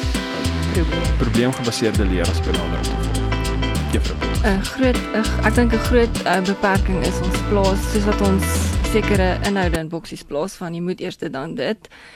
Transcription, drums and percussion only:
0.02 kick, shekere
0.14 snare, closed hi-hat, shekere
0.45 closed hi-hat, shekere
0.63 closed hi-hat, shekere
0.75 kick, closed hi-hat, shekere
0.93 shekere
1.05 kick, closed hi-hat, shekere
1.23 snare, shekere
1.34 snare, closed hi-hat, shekere
1.53 closed hi-hat
1.64 snare, shekere
1.84 shekere
1.94 kick, closed hi-hat, shekere
2.25 closed hi-hat, shekere
2.43 shekere
2.55 snare, closed hi-hat, shekere
2.84 closed hi-hat, shekere
3.03 closed hi-hat, shekere
3.14 closed hi-hat, shekere
3.32 shekere
3.45 closed hi-hat, shekere
3.63 shekere
3.75 snare, closed hi-hat, shekere
3.93 kick, closed hi-hat
4.04 snare, shekere
4.23 shekere
4.35 kick, closed hi-hat, shekere
4.64 closed hi-hat, shekere
4.83 kick, shekere
4.95 snare, closed hi-hat, shekere
5.24 closed hi-hat, shekere
5.43 closed hi-hat, shekere
5.47 closed hi-hat
5.50 closed hi-hat
5.53 kick, closed hi-hat, shekere
5.56 closed hi-hat
5.73 shekere
5.84 kick, closed hi-hat, shekere
6.03 snare, shekere
6.15 snare, closed hi-hat, shekere
6.33 closed hi-hat
6.45 snare, shekere
6.63 shekere
6.75 kick, closed hi-hat, shekere
7.04 closed hi-hat, shekere
7.23 shekere
7.35 snare, closed hi-hat, shekere
7.64 shekere
7.82 closed hi-hat, shekere
7.94 closed hi-hat, shekere
8.13 shekere
8.24 snare, closed hi-hat, shekere
8.42 closed hi-hat, shekere
8.54 snare, closed hi-hat, shekere
8.61 snare
8.65 snare
8.73 kick, snare, closed hi-hat, shekere
8.75 snare
8.81 snare, shekere
8.85 snare
9.04 shekere
9.14 kick, closed hi-hat, shekere
9.44 closed hi-hat, shekere
9.62 kick, shekere

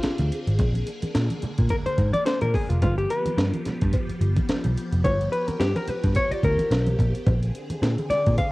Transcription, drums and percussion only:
0.03 snare, closed hi-hat, muted conga
0.18 closed hi-hat, high conga
0.32 closed hi-hat
0.47 closed hi-hat
0.59 kick, closed hi-hat, muted conga, low conga
0.73 closed hi-hat, high conga
0.87 closed hi-hat, muted conga
1.02 closed hi-hat, high conga
1.15 snare, closed hi-hat, muted conga
1.30 closed hi-hat, high conga
1.42 closed hi-hat, low conga
1.58 kick, closed hi-hat
1.69 kick, closed hi-hat, muted conga
1.86 closed hi-hat
1.98 kick, closed hi-hat
2.13 closed hi-hat, high conga
2.26 snare, closed hi-hat
2.41 closed hi-hat, high conga
2.54 kick, open hi-hat, muted conga
2.70 closed hi-hat
2.82 kick, closed hi-hat, cowbell, low conga
2.98 closed hi-hat
3.10 closed hi-hat
3.26 closed hi-hat, high conga
3.38 snare, closed hi-hat, cowbell
3.53 closed hi-hat, high conga
3.65 snare, closed hi-hat, low conga
3.81 kick, closed hi-hat
3.93 kick, closed hi-hat, cowbell
4.09 closed hi-hat
4.21 closed hi-hat
4.36 kick, closed hi-hat, high conga
4.49 snare, closed hi-hat, cowbell, muted conga
4.64 closed hi-hat, high conga
4.77 closed hi-hat
4.92 closed hi-hat
5.05 kick, closed hi-hat, cowbell, muted conga, low conga
5.21 closed hi-hat
5.33 closed hi-hat, muted conga
5.48 closed hi-hat, high conga
5.60 snare, closed hi-hat, cowbell, muted conga
5.76 closed hi-hat, high conga
5.88 closed hi-hat, low conga
6.04 kick, closed hi-hat
6.15 kick, closed hi-hat, cowbell
6.32 closed hi-hat
6.43 kick, closed hi-hat
6.58 closed hi-hat, high conga
6.71 snare, closed hi-hat, cowbell
6.86 closed hi-hat, high conga
6.99 kick, closed hi-hat
7.15 closed hi-hat
7.26 kick, closed hi-hat, cowbell, muted conga, low conga
7.43 closed hi-hat
7.55 closed hi-hat
7.70 closed hi-hat, high conga
7.83 snare, closed hi-hat, cowbell, muted conga
7.98 closed hi-hat, high conga
8.10 snare, closed hi-hat, low conga
8.26 kick, closed hi-hat
8.38 kick, closed hi-hat, cowbell

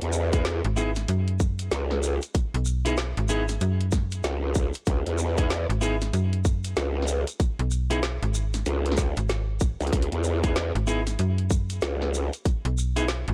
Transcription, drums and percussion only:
0.01 closed hi-hat
0.13 shekere
0.33 kick, closed hi-hat, shekere
0.45 snare, closed hi-hat, shekere
0.64 closed hi-hat
0.77 shekere
0.95 snare, closed hi-hat, shekere
1.08 closed hi-hat, shekere
1.28 closed hi-hat
1.40 kick, shekere
1.59 closed hi-hat, shekere
1.71 snare, closed hi-hat, shekere
1.91 snare
2.03 shekere
2.22 closed hi-hat, shekere
2.35 kick, closed hi-hat, shekere
2.54 closed hi-hat
2.65 shekere
2.86 closed hi-hat, shekere
2.97 snare, closed hi-hat, shekere
3.17 closed hi-hat
3.29 shekere
3.48 snare, closed hi-hat, shekere
3.61 closed hi-hat, shekere
3.81 closed hi-hat
3.92 kick, snare, shekere
4.11 closed hi-hat, shekere
4.24 snare, closed hi-hat, shekere
4.55 kick, shekere
4.73 closed hi-hat, shekere
4.86 kick, closed hi-hat, shekere
5.06 closed hi-hat
5.18 shekere
5.37 kick, closed hi-hat, shekere
5.50 snare, closed hi-hat, shekere
5.70 closed hi-hat
5.82 shekere
6.01 snare, closed hi-hat, shekere
6.13 closed hi-hat, shekere
6.33 closed hi-hat
6.45 kick, shekere
6.64 closed hi-hat, shekere
6.76 snare, closed hi-hat, shekere
7.02 snare
7.07 shekere
7.27 closed hi-hat, shekere
7.40 kick, closed hi-hat, shekere
7.59 closed hi-hat
7.71 shekere
7.91 closed hi-hat, shekere
8.03 snare, closed hi-hat, shekere
8.23 closed hi-hat
8.34 shekere
8.54 snare, closed hi-hat, shekere
8.66 closed hi-hat, shekere
8.86 closed hi-hat
8.92 snare
8.97 kick, snare, shekere
9.17 closed hi-hat, shekere
9.29 snare, closed hi-hat, shekere
9.60 kick, shekere
9.81 closed hi-hat, shekere
9.87 closed hi-hat
9.93 kick, closed hi-hat, shekere
10.02 closed hi-hat
10.12 closed hi-hat
10.24 shekere
10.44 kick, closed hi-hat, shekere
10.56 snare, closed hi-hat, shekere
10.76 closed hi-hat
10.88 shekere
11.07 snare, closed hi-hat, shekere
11.19 closed hi-hat, shekere
11.38 closed hi-hat
11.51 kick, shekere
11.70 closed hi-hat, shekere
11.81 snare, closed hi-hat, shekere
12.02 snare
12.14 shekere
12.33 closed hi-hat, shekere
12.45 kick, closed hi-hat, shekere
12.65 closed hi-hat
12.78 shekere
12.97 closed hi-hat, shekere
13.08 snare, closed hi-hat, shekere
13.28 closed hi-hat

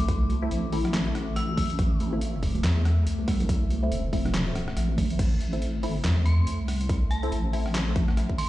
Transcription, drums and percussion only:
0.09 kick, closed hi-hat
0.29 closed hi-hat, high conga
0.51 closed hi-hat
0.72 open hi-hat
0.84 cross-stick, closed hi-hat, muted conga, high conga, low conga
0.94 snare, clap, closed hi-hat
1.05 muted conga
1.15 cross-stick, closed hi-hat
1.36 cross-stick, closed hi-hat
1.49 high conga
1.57 kick, open hi-hat, low conga
1.70 closed hi-hat, muted conga
1.79 kick, closed hi-hat
2.00 closed hi-hat, high conga
2.21 closed hi-hat
2.43 kick, open hi-hat
2.55 closed hi-hat, muted conga, high conga, low conga
2.64 snare, clap, closed hi-hat
2.85 cross-stick, closed hi-hat, muted conga
3.07 closed hi-hat
3.19 high conga
3.28 kick, cross-stick, open hi-hat
3.40 closed hi-hat, low conga
3.49 kick, closed hi-hat
3.70 closed hi-hat, high conga
3.92 closed hi-hat
4.13 kick, open hi-hat
4.25 cross-stick, closed hi-hat, muted conga, high conga, low conga
4.34 snare, clap, closed hi-hat
4.47 muted conga
4.55 cross-stick, closed hi-hat, muted conga
4.68 cross-stick
4.77 cross-stick, closed hi-hat
4.89 high conga
4.98 kick, open hi-hat, low conga
5.10 closed hi-hat, muted conga
5.19 kick, closed hi-hat, crash
5.41 closed hi-hat
5.53 closed hi-hat
5.62 closed hi-hat
5.83 open hi-hat
6.04 snare, clap, closed hi-hat
6.26 closed hi-hat
6.47 closed hi-hat
6.68 cross-stick, open hi-hat
6.81 closed hi-hat
6.89 kick, closed hi-hat
7.11 closed hi-hat
7.23 closed hi-hat
7.32 closed hi-hat
7.53 open hi-hat
7.66 cross-stick
7.75 snare, clap, closed hi-hat
7.96 kick, closed hi-hat
8.08 cross-stick
8.17 cross-stick, closed hi-hat
8.29 kick
8.38 open hi-hat

